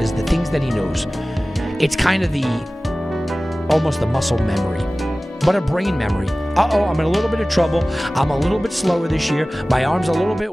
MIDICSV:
0, 0, Header, 1, 8, 480
1, 0, Start_track
1, 0, Tempo, 857143
1, 1597, Time_signature, 4, 2, 24, 8
1, 5825, End_track
2, 0, Start_track
2, 0, Title_t, "Hollow-body jazz guitar"
2, 0, Program_c, 0, 26
2, 0, Note_on_c, 0, 60, 87
2, 0, Note_on_c, 0, 64, 94
2, 0, Note_on_c, 0, 69, 99
2, 140, Note_off_c, 0, 60, 0
2, 141, Note_off_c, 0, 64, 0
2, 145, Note_off_c, 0, 69, 0
2, 880, Note_on_c, 0, 59, 75
2, 888, Note_on_c, 0, 63, 80
2, 892, Note_on_c, 0, 69, 83
2, 1003, Note_off_c, 0, 59, 0
2, 1007, Note_off_c, 0, 63, 0
2, 1009, Note_off_c, 0, 69, 0
2, 1361, Note_on_c, 0, 59, 64
2, 1365, Note_on_c, 0, 63, 66
2, 1372, Note_on_c, 0, 69, 71
2, 1431, Note_off_c, 0, 59, 0
2, 1433, Note_off_c, 0, 63, 0
2, 1436, Note_off_c, 0, 69, 0
2, 1841, Note_on_c, 0, 62, 74
2, 1844, Note_on_c, 0, 67, 91
2, 1848, Note_on_c, 0, 71, 84
2, 2062, Note_off_c, 0, 62, 0
2, 2063, Note_off_c, 0, 67, 0
2, 2065, Note_off_c, 0, 71, 0
2, 2796, Note_on_c, 0, 62, 77
2, 2801, Note_on_c, 0, 67, 75
2, 2804, Note_on_c, 0, 71, 83
2, 2888, Note_off_c, 0, 62, 0
2, 2891, Note_off_c, 0, 67, 0
2, 2892, Note_off_c, 0, 71, 0
2, 3414, Note_on_c, 0, 71, 63
2, 3417, Note_on_c, 0, 67, 62
2, 3422, Note_on_c, 0, 62, 50
2, 3469, Note_off_c, 0, 71, 0
2, 3471, Note_off_c, 0, 67, 0
2, 3473, Note_off_c, 0, 62, 0
2, 3759, Note_on_c, 0, 61, 78
2, 3764, Note_on_c, 0, 65, 96
2, 3770, Note_on_c, 0, 71, 98
2, 3848, Note_off_c, 0, 61, 0
2, 3848, Note_on_c, 0, 62, 78
2, 3854, Note_off_c, 0, 65, 0
2, 3854, Note_on_c, 0, 66, 96
2, 3859, Note_off_c, 0, 71, 0
2, 3859, Note_on_c, 0, 72, 98
2, 3981, Note_off_c, 0, 62, 0
2, 3983, Note_off_c, 0, 66, 0
2, 3986, Note_off_c, 0, 72, 0
2, 4722, Note_on_c, 0, 62, 76
2, 4726, Note_on_c, 0, 66, 77
2, 4732, Note_on_c, 0, 72, 92
2, 4811, Note_off_c, 0, 62, 0
2, 4813, Note_off_c, 0, 66, 0
2, 4816, Note_off_c, 0, 72, 0
2, 5198, Note_on_c, 0, 62, 70
2, 5203, Note_on_c, 0, 66, 82
2, 5206, Note_on_c, 0, 72, 74
2, 5269, Note_off_c, 0, 62, 0
2, 5272, Note_off_c, 0, 66, 0
2, 5273, Note_off_c, 0, 72, 0
2, 5679, Note_on_c, 0, 62, 82
2, 5686, Note_on_c, 0, 66, 94
2, 5689, Note_on_c, 0, 71, 94
2, 5825, Note_off_c, 0, 62, 0
2, 5825, Note_off_c, 0, 66, 0
2, 5825, Note_off_c, 0, 71, 0
2, 5825, End_track
3, 0, Start_track
3, 0, Title_t, "Tine electric piano"
3, 0, Program_c, 1, 4
3, 0, Control_c, 1, 64, 127
3, 0, Note_on_c, 1, 57, 56
3, 0, Note_on_c, 1, 60, 76
3, 0, Note_on_c, 1, 64, 63
3, 0, Note_on_c, 1, 72, 87
3, 136, Note_off_c, 1, 60, 0
3, 153, Note_on_c, 1, 74, 97
3, 163, Note_on_c, 1, 62, 75
3, 167, Note_off_c, 1, 72, 0
3, 378, Note_off_c, 1, 74, 0
3, 383, Note_off_c, 1, 62, 0
3, 392, Note_on_c, 1, 75, 88
3, 402, Note_on_c, 1, 63, 71
3, 633, Note_off_c, 1, 57, 0
3, 633, Note_on_c, 1, 57, 52
3, 634, Note_off_c, 1, 63, 0
3, 638, Note_on_c, 1, 61, 51
3, 641, Note_on_c, 1, 63, 64
3, 645, Control_c, 1, 64, 0
3, 648, Note_off_c, 1, 64, 0
3, 749, Control_c, 1, 64, 127
3, 1333, Note_off_c, 1, 57, 0
3, 1335, Note_off_c, 1, 61, 0
3, 1336, Note_off_c, 1, 63, 0
3, 1358, Note_on_c, 1, 73, 88
3, 1369, Note_on_c, 1, 61, 70
3, 1383, Note_off_c, 1, 75, 0
3, 1586, Note_off_c, 1, 61, 0
3, 1594, Note_on_c, 1, 55, 54
3, 1594, Note_on_c, 1, 74, 91
3, 1597, Note_on_c, 1, 62, 75
3, 1601, Note_on_c, 1, 66, 62
3, 1603, Control_c, 1, 64, 0
3, 1604, Note_off_c, 1, 73, 0
3, 1706, Control_c, 1, 64, 127
3, 1925, Note_off_c, 1, 55, 0
3, 1929, Note_off_c, 1, 66, 0
3, 2053, Note_off_c, 1, 74, 0
3, 2056, Note_off_c, 1, 62, 0
3, 2076, Note_on_c, 1, 74, 99
3, 2088, Note_on_c, 1, 62, 76
3, 2306, Note_off_c, 1, 62, 0
3, 2320, Note_on_c, 1, 73, 89
3, 2323, Note_off_c, 1, 74, 0
3, 2329, Note_on_c, 1, 61, 67
3, 2547, Note_off_c, 1, 61, 0
3, 2556, Note_on_c, 1, 71, 85
3, 2566, Note_off_c, 1, 73, 0
3, 2566, Note_on_c, 1, 59, 72
3, 3019, Note_off_c, 1, 59, 0
3, 3034, Note_on_c, 1, 69, 89
3, 3046, Note_on_c, 1, 57, 70
3, 3051, Note_off_c, 1, 71, 0
3, 3259, Note_off_c, 1, 69, 0
3, 3265, Note_off_c, 1, 57, 0
3, 3275, Note_on_c, 1, 71, 89
3, 3287, Note_on_c, 1, 59, 72
3, 3505, Note_off_c, 1, 59, 0
3, 3514, Note_on_c, 1, 74, 92
3, 3523, Note_off_c, 1, 71, 0
3, 3523, Control_c, 1, 64, 0
3, 3526, Note_on_c, 1, 62, 75
3, 3617, Control_c, 1, 64, 127
3, 3979, Note_off_c, 1, 62, 0
3, 3992, Note_off_c, 1, 74, 0
3, 3998, Note_on_c, 1, 74, 103
3, 4005, Note_on_c, 1, 62, 81
3, 4224, Note_off_c, 1, 62, 0
3, 4235, Note_on_c, 1, 54, 55
3, 4235, Note_on_c, 1, 72, 91
3, 4238, Note_on_c, 1, 60, 73
3, 4240, Note_on_c, 1, 64, 66
3, 4245, Note_off_c, 1, 74, 0
3, 4462, Note_off_c, 1, 60, 0
3, 4471, Note_on_c, 1, 71, 96
3, 4481, Note_on_c, 1, 59, 72
3, 4483, Note_off_c, 1, 72, 0
3, 4934, Note_off_c, 1, 54, 0
3, 4936, Note_off_c, 1, 64, 0
3, 4937, Note_off_c, 1, 59, 0
3, 4953, Note_on_c, 1, 69, 88
3, 4959, Note_on_c, 1, 57, 75
3, 4968, Note_off_c, 1, 71, 0
3, 5178, Note_off_c, 1, 69, 0
3, 5181, Note_off_c, 1, 57, 0
3, 5199, Note_on_c, 1, 81, 107
3, 5204, Note_on_c, 1, 69, 82
3, 5424, Note_off_c, 1, 69, 0
3, 5441, Note_on_c, 1, 57, 58
3, 5443, Control_c, 1, 64, 0
3, 5443, Note_on_c, 1, 59, 53
3, 5444, Note_on_c, 1, 78, 101
3, 5445, Note_off_c, 1, 81, 0
3, 5448, Note_on_c, 1, 66, 80
3, 5559, Control_c, 1, 64, 127
3, 5825, Note_off_c, 1, 57, 0
3, 5825, Note_off_c, 1, 59, 0
3, 5825, Note_off_c, 1, 66, 0
3, 5825, Note_off_c, 1, 78, 0
3, 5825, End_track
4, 0, Start_track
4, 0, Title_t, "String section"
4, 0, Program_c, 2, 48
4, 0, Note_on_c, 2, 52, 68
4, 0, Note_on_c, 2, 57, 68
4, 0, Note_on_c, 2, 66, 85
4, 627, Note_off_c, 2, 66, 0
4, 630, Note_off_c, 2, 52, 0
4, 641, Note_on_c, 2, 47, 76
4, 644, Note_on_c, 2, 63, 83
4, 1579, Note_off_c, 2, 57, 0
4, 1586, Note_on_c, 2, 52, 68
4, 1589, Note_off_c, 2, 47, 0
4, 1589, Note_on_c, 2, 59, 62
4, 1591, Note_off_c, 2, 63, 0
4, 1592, Note_on_c, 2, 64, 77
4, 3492, Note_off_c, 2, 52, 0
4, 3494, Note_off_c, 2, 59, 0
4, 3495, Note_off_c, 2, 64, 0
4, 3518, Note_on_c, 2, 66, 67
4, 3523, Note_on_c, 2, 62, 81
4, 3525, Note_on_c, 2, 48, 68
4, 5421, Note_off_c, 2, 48, 0
4, 5421, Note_off_c, 2, 62, 0
4, 5442, Note_on_c, 2, 59, 66
4, 5443, Note_on_c, 2, 55, 81
4, 5825, Note_off_c, 2, 55, 0
4, 5825, Note_off_c, 2, 59, 0
4, 5825, Note_off_c, 2, 66, 0
4, 5825, End_track
5, 0, Start_track
5, 0, Title_t, "Horn section"
5, 0, Program_c, 3, 61
5, 1730, Note_on_c, 3, 54, 73
5, 1730, Note_on_c, 3, 66, 82
5, 1815, Note_off_c, 3, 54, 0
5, 1815, Note_off_c, 3, 66, 0
5, 1839, Note_on_c, 3, 52, 72
5, 1840, Note_on_c, 3, 64, 83
5, 2030, Note_off_c, 3, 52, 0
5, 2030, Note_off_c, 3, 64, 0
5, 2209, Note_on_c, 3, 50, 62
5, 2209, Note_on_c, 3, 62, 71
5, 2294, Note_off_c, 3, 62, 0
5, 2295, Note_off_c, 3, 50, 0
5, 2448, Note_on_c, 3, 54, 64
5, 2448, Note_on_c, 3, 66, 76
5, 2774, Note_off_c, 3, 54, 0
5, 2774, Note_off_c, 3, 66, 0
5, 5570, Note_on_c, 3, 66, 87
5, 5571, Note_on_c, 3, 54, 76
5, 5655, Note_off_c, 3, 54, 0
5, 5655, Note_off_c, 3, 66, 0
5, 5676, Note_on_c, 3, 52, 82
5, 5677, Note_on_c, 3, 64, 90
5, 5825, Note_off_c, 3, 52, 0
5, 5825, Note_off_c, 3, 64, 0
5, 5825, End_track
6, 0, Start_track
6, 0, Title_t, "Analog synth bass"
6, 0, Program_c, 4, 38
6, 0, Note_on_c, 4, 30, 120
6, 615, Note_off_c, 4, 30, 0
6, 641, Note_on_c, 4, 35, 102
6, 753, Note_off_c, 4, 35, 0
6, 768, Note_on_c, 4, 30, 91
6, 972, Note_off_c, 4, 30, 0
6, 1119, Note_on_c, 4, 30, 92
6, 1321, Note_off_c, 4, 30, 0
6, 1359, Note_on_c, 4, 33, 96
6, 1471, Note_off_c, 4, 33, 0
6, 1598, Note_on_c, 4, 40, 109
6, 2535, Note_off_c, 4, 40, 0
6, 2567, Note_on_c, 4, 35, 48
6, 2618, Note_off_c, 4, 35, 0
6, 2690, Note_on_c, 4, 35, 90
6, 2893, Note_off_c, 4, 35, 0
6, 3284, Note_on_c, 4, 37, 86
6, 3484, Note_off_c, 4, 37, 0
6, 3521, Note_on_c, 4, 38, 116
6, 4456, Note_off_c, 4, 38, 0
6, 4483, Note_on_c, 4, 33, 48
6, 4535, Note_off_c, 4, 33, 0
6, 4614, Note_on_c, 4, 33, 95
6, 4815, Note_off_c, 4, 33, 0
6, 4964, Note_on_c, 4, 38, 48
6, 5016, Note_off_c, 4, 38, 0
6, 5101, Note_on_c, 4, 38, 95
6, 5186, Note_off_c, 4, 38, 0
6, 5338, Note_on_c, 4, 30, 94
6, 5424, Note_off_c, 4, 30, 0
6, 5439, Note_on_c, 4, 31, 127
6, 5825, Note_off_c, 4, 31, 0
6, 5825, End_track
7, 0, Start_track
7, 0, Title_t, "Muted hollow-body jazz guitar strokes"
7, 640, Note_on_c, 9, 29, 49
7, 696, Note_off_c, 9, 29, 0
7, 2559, Note_on_c, 9, 29, 40
7, 2615, Note_off_c, 9, 29, 0
7, 4481, Note_on_c, 9, 29, 48
7, 4537, Note_off_c, 9, 29, 0
7, 5825, End_track
8, 0, Start_track
8, 0, Title_t, "Drums"
8, 50, Note_on_c, 9, 42, 32
8, 106, Note_off_c, 9, 42, 0
8, 152, Note_on_c, 9, 42, 94
8, 154, Note_on_c, 9, 38, 124
8, 208, Note_off_c, 9, 42, 0
8, 210, Note_off_c, 9, 38, 0
8, 397, Note_on_c, 9, 42, 57
8, 453, Note_off_c, 9, 42, 0
8, 528, Note_on_c, 9, 42, 35
8, 531, Note_on_c, 9, 36, 80
8, 584, Note_off_c, 9, 42, 0
8, 587, Note_off_c, 9, 36, 0
8, 635, Note_on_c, 9, 42, 83
8, 691, Note_off_c, 9, 42, 0
8, 766, Note_on_c, 9, 36, 101
8, 822, Note_off_c, 9, 36, 0
8, 871, Note_on_c, 9, 42, 84
8, 874, Note_on_c, 9, 36, 99
8, 927, Note_off_c, 9, 42, 0
8, 930, Note_off_c, 9, 36, 0
8, 1005, Note_on_c, 9, 42, 31
8, 1061, Note_off_c, 9, 42, 0
8, 1111, Note_on_c, 9, 42, 86
8, 1127, Note_on_c, 9, 38, 105
8, 1167, Note_off_c, 9, 42, 0
8, 1183, Note_off_c, 9, 38, 0
8, 1253, Note_on_c, 9, 36, 102
8, 1309, Note_off_c, 9, 36, 0
8, 1358, Note_on_c, 9, 42, 59
8, 1414, Note_off_c, 9, 42, 0
8, 1490, Note_on_c, 9, 42, 35
8, 1546, Note_off_c, 9, 42, 0
8, 1595, Note_on_c, 9, 36, 104
8, 1596, Note_on_c, 9, 42, 73
8, 1651, Note_off_c, 9, 36, 0
8, 1652, Note_off_c, 9, 42, 0
8, 1835, Note_on_c, 9, 42, 62
8, 1891, Note_off_c, 9, 42, 0
8, 1970, Note_on_c, 9, 42, 33
8, 2026, Note_off_c, 9, 42, 0
8, 2077, Note_on_c, 9, 42, 87
8, 2080, Note_on_c, 9, 38, 123
8, 2133, Note_off_c, 9, 42, 0
8, 2136, Note_off_c, 9, 38, 0
8, 2320, Note_on_c, 9, 46, 41
8, 2376, Note_off_c, 9, 46, 0
8, 2454, Note_on_c, 9, 36, 82
8, 2510, Note_off_c, 9, 36, 0
8, 2557, Note_on_c, 9, 42, 84
8, 2613, Note_off_c, 9, 42, 0
8, 2688, Note_on_c, 9, 36, 97
8, 2744, Note_off_c, 9, 36, 0
8, 2794, Note_on_c, 9, 42, 78
8, 2850, Note_off_c, 9, 42, 0
8, 2925, Note_on_c, 9, 42, 32
8, 2981, Note_off_c, 9, 42, 0
8, 3029, Note_on_c, 9, 42, 91
8, 3045, Note_on_c, 9, 38, 100
8, 3085, Note_off_c, 9, 42, 0
8, 3101, Note_off_c, 9, 38, 0
8, 3275, Note_on_c, 9, 42, 58
8, 3331, Note_off_c, 9, 42, 0
8, 3410, Note_on_c, 9, 42, 35
8, 3416, Note_on_c, 9, 36, 91
8, 3466, Note_off_c, 9, 42, 0
8, 3472, Note_off_c, 9, 36, 0
8, 3517, Note_on_c, 9, 36, 110
8, 3518, Note_on_c, 9, 42, 72
8, 3573, Note_off_c, 9, 36, 0
8, 3574, Note_off_c, 9, 42, 0
8, 3756, Note_on_c, 9, 42, 68
8, 3812, Note_off_c, 9, 42, 0
8, 3889, Note_on_c, 9, 42, 34
8, 3945, Note_off_c, 9, 42, 0
8, 3999, Note_on_c, 9, 42, 83
8, 4001, Note_on_c, 9, 38, 127
8, 4055, Note_off_c, 9, 42, 0
8, 4057, Note_off_c, 9, 38, 0
8, 4245, Note_on_c, 9, 46, 42
8, 4301, Note_off_c, 9, 46, 0
8, 4375, Note_on_c, 9, 36, 85
8, 4431, Note_off_c, 9, 36, 0
8, 4479, Note_on_c, 9, 42, 79
8, 4535, Note_off_c, 9, 42, 0
8, 4609, Note_on_c, 9, 36, 98
8, 4665, Note_off_c, 9, 36, 0
8, 4716, Note_on_c, 9, 42, 81
8, 4717, Note_on_c, 9, 36, 99
8, 4772, Note_off_c, 9, 42, 0
8, 4773, Note_off_c, 9, 36, 0
8, 4848, Note_on_c, 9, 42, 35
8, 4904, Note_off_c, 9, 42, 0
8, 4952, Note_on_c, 9, 42, 83
8, 4968, Note_on_c, 9, 38, 100
8, 5008, Note_off_c, 9, 42, 0
8, 5024, Note_off_c, 9, 38, 0
8, 5096, Note_on_c, 9, 36, 99
8, 5152, Note_off_c, 9, 36, 0
8, 5199, Note_on_c, 9, 42, 57
8, 5255, Note_off_c, 9, 42, 0
8, 5329, Note_on_c, 9, 42, 33
8, 5385, Note_off_c, 9, 42, 0
8, 5435, Note_on_c, 9, 36, 110
8, 5435, Note_on_c, 9, 42, 84
8, 5491, Note_off_c, 9, 36, 0
8, 5491, Note_off_c, 9, 42, 0
8, 5676, Note_on_c, 9, 42, 70
8, 5732, Note_off_c, 9, 42, 0
8, 5825, End_track
0, 0, End_of_file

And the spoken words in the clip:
is the things that he knows. It's kind of the almost the muscle memory, but a brain memory. Uh oh, I'm in a little bit of trouble. I'm a little bit slower this year. My arm's a little bit